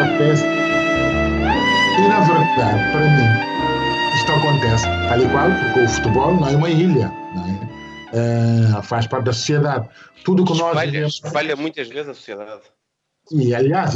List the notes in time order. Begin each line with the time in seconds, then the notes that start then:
Already playing: D3 E3 F#3 G3 A3 D4 E4 A4 G5
0.13 E5
0.70 C2
0.95 C2
1.12 D2
1.49 A1 G3 C4 G4 B4 B5
1.55 D4 B4
1.94 A5
2.60 B1
2.76 G5
3.42 A#5
3.55 C2 D#3 F3 A#3 D4 F4 D5
3.60 D#4 A#4
4.00 C2
4.24 C2
4.65 D2
4.82 F2 F5
5.19 E2 D3 E3 G3 A3 D4 E4
5.24 F#3 G#4 G5
5.33 A4
5.88 D2
6.07 A5
6.48 F#5
6.89 A5
7.29 C2
7.53 C2
7.70 D2 B5
8.08 A1 G3 C4 G4 B4 F#5
8.12 D4 B4 E5
8.54 G5
9.18 B1
9.76 E5
10.14 C2 D#3 F3 A#3 C4 D#4 F4 D#5
10.19 D#4 A4
10.27 A#4
10.58 C2
10.81 C2
10.97 D2
11.38 C2
11.64 A#1